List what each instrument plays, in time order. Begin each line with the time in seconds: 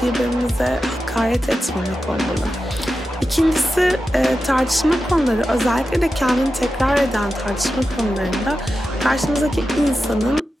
Already playing: synth drone A3 E4 C5
0.00 wobble bass A1
0.07 snare
0.15 snare, closed hi-hat, ride
0.24 snare, closed hi-hat
0.32 closed hi-hat, ride
0.41 closed hi-hat, ride
0.49 wobble bass B1, synth drone F#3 D4 B4, kick, closed hi-hat, ride
0.58 snare, closed hi-hat
0.66 kick, closed hi-hat, ride
0.75 snare
0.83 snare, closed hi-hat, ride
0.92 snare, ride
1.00 snare, closed hi-hat, ride
1.09 snare, closed hi-hat
1.17 snare, closed hi-hat, ride
1.34 kick, closed hi-hat, ride
1.43 snare
1.51 snare, closed hi-hat, ride
1.60 closed hi-hat
1.68 wobble bass D2, snare, closed hi-hat, ride
1.77 closed hi-hat
1.86 closed hi-hat, ride
1.94 closed hi-hat
2.03 closed hi-hat, ride
2.20 wobble bass B1, snare, closed hi-hat, ride
2.28 snare
2.37 kick, open hi-hat, ride
2.45 snare, closed hi-hat
2.54 closed hi-hat, ride
2.71 kick, closed hi-hat, open hi-hat
2.79 wobble bass A#1, snare
2.88 snare, closed hi-hat, ride
2.96 snare, closed hi-hat
3.05 wobble bass B1, closed hi-hat, ride
3.13 closed hi-hat, ride
3.22 wobble bass A1, synth drone A3 E4 C5, kick, closed hi-hat, ride
3.30 snare, closed hi-hat
3.39 kick, closed hi-hat, ride
3.47 snare
3.56 snare, closed hi-hat, ride
3.64 snare, ride
3.73 snare, closed hi-hat, ride
3.82 snare, closed hi-hat
3.90 snare, closed hi-hat, ride
4.07 wobble bass A1, kick, closed hi-hat, ride
4.16 snare
4.24 snare, closed hi-hat, ride
4.33 closed hi-hat
4.41 snare, closed hi-hat, ride
4.50 closed hi-hat
4.58 closed hi-hat, ride
4.67 closed hi-hat
4.75 closed hi-hat, ride
4.92 snare, closed hi-hat, ride
5.01 snare
5.09 kick, open hi-hat, ride
5.18 snare, closed hi-hat
5.26 wobble bass F1, closed hi-hat, ride
5.43 wobble bass A1, closed hi-hat, open hi-hat
5.52 snare
5.61 snare, closed hi-hat, ride
5.69 snare, closed hi-hat
5.78 closed hi-hat, ride
5.86 closed hi-hat, ride
5.95 wobble bass F1, synth drone G3 F4, kick, closed hi-hat, ride
6.03 snare, closed hi-hat
6.12 kick, closed hi-hat, ride
6.20 snare
6.29 snare, closed hi-hat, ride
6.37 snare, ride
6.46 closed hi-hat, ride
6.54 snare, closed hi-hat
6.63 snare, closed hi-hat, ride
6.71 ride
6.80 wobble bass F2, kick, closed hi-hat, ride
6.88 snare
6.97 wobble bass G1, snare, closed hi-hat, ride
7.06 closed hi-hat
7.14 snare, closed hi-hat, ride
7.23 snare, closed hi-hat
7.31 closed hi-hat, ride
7.40 closed hi-hat, ride
7.48 snare, closed hi-hat
7.57 ride
7.65 snare, closed hi-hat, ride
7.74 snare
7.82 wobble bass F1, kick, open hi-hat, ride
7.91 snare, closed hi-hat
7.99 wobble bass G1, snare, closed hi-hat, ride
8.16 closed hi-hat
8.25 snare
8.33 snare, closed hi-hat, ride
8.42 closed hi-hat, ride
8.50 closed hi-hat
8.59 closed hi-hat
8.67 wobble bass A1, felt piano A3, synth drone A3 E4, kick, closed hi-hat, ride, crash
8.76 snare, closed hi-hat
8.84 kick, closed hi-hat, ride
8.93 snare
9.01 felt piano A3, snare, closed hi-hat, ride
9.10 snare, ride
9.18 felt piano A3, snare, closed hi-hat, ride
9.27 snare, closed hi-hat
9.36 snare, closed hi-hat, ride
9.53 wobble bass A1, felt piano A3, kick, closed hi-hat, ride
9.61 snare
9.70 felt piano A3, snare, closed hi-hat, ride
9.78 closed hi-hat
9.87 snare, closed hi-hat, ride
9.95 closed hi-hat
10.04 felt piano A3, closed hi-hat, ride
10.12 closed hi-hat
10.21 felt piano A3, closed hi-hat, ride